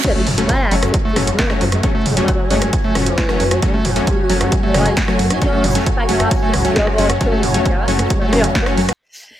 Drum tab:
CC |x---------------|----------------|----------------|----------------|
HH |x-oxx-oxx-oxx-ox|x-oxx-oxx-oxx-ox|x-oxx-oxx-oxx-ox|x-oxx-oxx-oxx-ox|
SD |-------r--r-or-r|-------r--r-or-r|-------r--r-or-r|-------r--r-or-r|
BD |o---o---o---o---|o---o---o---o---|o---o---o---o---|o---o---o---o---|

CC |----------------|
HH |x-oxx-oxx-oxx-ox|
SD |-------r--r-or-r|
BD |o---o---o---o---|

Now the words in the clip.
j'avais du mal à accepter le non. Heureusement, j'ai toujours ma maman qui me remonte un peu le, moral et qui me dit mais non, c'est pas grave, c'est que tu dois avoir autre chose, etc. C'était ma meilleure coach.